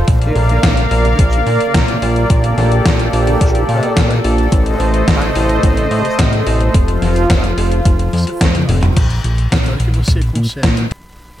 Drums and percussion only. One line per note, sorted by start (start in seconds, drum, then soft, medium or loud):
0.08 kick loud
0.08 closed hi-hat medium
0.22 closed hi-hat soft
0.35 open hi-hat medium
0.49 closed hi-hat soft
0.63 kick loud
0.63 snare loud
0.63 closed hi-hat medium
0.77 closed hi-hat soft
0.91 open hi-hat medium
1.05 closed hi-hat soft
1.19 kick loud
1.19 closed hi-hat medium
1.33 closed hi-hat soft
1.47 open hi-hat medium
1.60 closed hi-hat soft
1.74 kick loud
1.74 snare loud
1.74 closed hi-hat medium
1.88 closed hi-hat soft
2.02 open hi-hat medium
2.16 closed hi-hat soft
2.30 kick loud
2.30 closed hi-hat medium
2.44 closed hi-hat soft
2.58 snare soft
2.58 open hi-hat medium
2.72 closed hi-hat soft
2.86 kick loud
2.86 snare loud
2.86 closed hi-hat medium
2.99 closed hi-hat soft
3.13 open hi-hat medium
3.27 closed hi-hat soft
3.41 kick loud
3.41 closed hi-hat medium
3.55 closed hi-hat soft
3.69 open hi-hat medium
3.83 closed hi-hat soft
3.97 kick loud
3.97 snare loud
3.97 closed hi-hat medium
4.11 closed hi-hat soft
4.24 open hi-hat medium
4.38 closed hi-hat soft
4.52 kick loud
4.52 closed hi-hat medium
4.66 closed hi-hat soft
4.80 open hi-hat medium
4.94 closed hi-hat soft
5.08 kick loud
5.08 snare loud
5.08 closed hi-hat medium
5.22 closed hi-hat soft
5.35 open hi-hat medium
5.49 closed hi-hat soft
5.63 kick loud
5.63 closed hi-hat medium
5.77 closed hi-hat soft
5.91 open hi-hat medium
6.05 closed hi-hat soft
6.19 kick loud
6.19 snare loud
6.19 closed hi-hat medium
6.33 closed hi-hat soft
6.47 open hi-hat medium
6.61 closed hi-hat soft
6.74 kick loud
6.74 closed hi-hat medium
6.88 closed hi-hat soft
7.02 snare soft
7.02 open hi-hat medium
7.16 closed hi-hat soft
7.30 kick loud
7.30 snare loud
7.30 closed hi-hat loud
7.44 closed hi-hat soft
7.58 open hi-hat medium
7.72 closed hi-hat soft
7.85 kick loud
7.85 closed hi-hat loud
7.99 closed hi-hat soft
8.13 open hi-hat medium
8.27 closed hi-hat soft
8.41 kick loud
8.41 snare loud
8.41 closed hi-hat loud
8.55 closed hi-hat soft
8.55 high tom medium
8.69 open hi-hat medium
8.69 mid tom medium
8.83 closed hi-hat soft
8.83 mid tom medium
8.97 kick loud
8.97 closed hi-hat medium
8.97 crash medium
9.10 closed hi-hat soft
9.24 closed hi-hat medium
9.38 closed hi-hat soft
9.52 kick loud
9.52 snare loud
9.52 closed hi-hat medium
9.66 closed hi-hat soft
9.80 closed hi-hat medium
9.94 closed hi-hat soft
10.08 kick loud
10.08 closed hi-hat medium
10.22 closed hi-hat soft
10.35 closed hi-hat medium
10.49 closed hi-hat soft
10.63 kick loud
10.63 snare loud
10.63 closed hi-hat medium
10.77 closed hi-hat soft